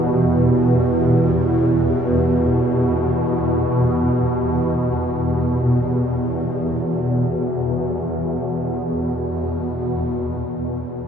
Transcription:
Already playing: synth drone E2 B2, analog synth pad E3 B3 E4 G4
10.17 synth drone E2 B2

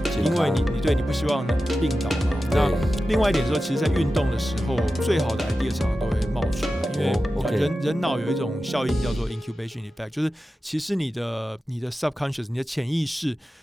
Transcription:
Already playing: 808-style bass F1, ambient pad C3 F3 F4 G4, synth keys F3 G3 G#3 C4
0.05 synth keys F4, grand piano C#5, snare
0.16 808-style bass F2
0.26 synth keys F3, grand piano C5, closed hi-hat
0.36 closed hi-hat
0.46 synth keys G3, grand piano A#4
0.57 808-style bass F1, kick, closed hi-hat
0.67 synth keys G#3, cross-stick
0.87 808-style bass C#2, synth keys C#3, ambient pad C#3 G#4, grand piano C5, kick, closed hi-hat
1.08 synth keys F3, grand piano C#5
1.29 synth keys G#3, closed hi-hat
1.49 808-style bass C#2, synth keys C4, grand piano C5, kick, cross-stick
1.60 closed hi-hat
1.66 synth keys C#4, grand piano A#4, snare, closed hi-hat
1.73 closed hi-hat
1.90 synth keys C#3, closed hi-hat
2.01 closed hi-hat
2.11 808-style bass C#2, synth keys F3, snare
2.21 808-style bass C#2, kick, closed hi-hat
2.32 synth keys G#3, cross-stick
2.42 closed hi-hat
2.52 808-style bass F1, ambient pad C3 F3 G4, synth keys F3, grand piano C#5, kick, closed hi-hat
2.73 synth keys G3, grand piano C5
2.83 808-style bass F1, kick
2.93 synth keys G#3, closed hi-hat
3.13 808-style bass F1, synth keys C4, grand piano C5, kick, cross-stick
3.24 closed hi-hat
3.34 synth keys F4, grand piano C#5, snare
3.44 808-style bass F2
3.55 synth keys F3, grand piano C5, closed hi-hat
3.65 closed hi-hat
3.75 synth keys G3, grand piano A#4
3.85 808-style bass F2, kick, closed hi-hat
3.96 synth keys G#3, cross-stick
4.06 808-style bass E1
4.16 808-style bass C2, ambient pad C3 G3 E4, synth keys C3, grand piano C5, kick, closed hi-hat
4.37 synth keys E3, grand piano C#5
4.57 synth keys G3, closed hi-hat
4.78 808-style bass E2, synth keys C4, grand piano C5, kick, cross-stick
4.88 closed hi-hat
4.95 grand piano A#4, synth keys C5, closed hi-hat
5.02 closed hi-hat
5.19 synth keys C3, grand piano C5, closed hi-hat
5.30 closed hi-hat
5.39 808-style bass C2, synth keys E3, grand piano C5, snare
5.50 808-style bass C2, kick, closed hi-hat
5.60 synth keys G3, cross-stick
5.70 808-style bass E2, closed hi-hat
5.80 808-style bass F1, synth keys F3, grand piano C#5, kick, closed hi-hat
6.01 synth keys G3, grand piano C5
6.12 808-style bass F1, kick
6.22 synth keys G#3, closed hi-hat
6.32 808-style bass G#1
6.42 808-style bass F1, synth keys C4, grand piano C5, kick, cross-stick
6.53 closed hi-hat
6.63 synth keys F4, grand piano C#5, snare
6.73 808-style bass F2
6.83 synth keys F3, grand piano C5, closed hi-hat
6.94 closed hi-hat
7.04 synth keys G3, grand piano A#4
7.14 808-style bass F1, kick, closed hi-hat
7.24 synth keys G#3, cross-stick
7.45 synth keys C#3, grand piano C5
7.65 synth keys F3, grand piano C#5
7.86 synth keys G#3
8.07 synth keys C4, grand piano C5
8.27 synth keys C#4, grand piano A#4
8.48 synth keys C#3
8.68 synth keys F3
8.89 808-style bass F1, synth keys F3 G3 G#3 C4, grand piano G#4, kick, closed hi-hat, crash

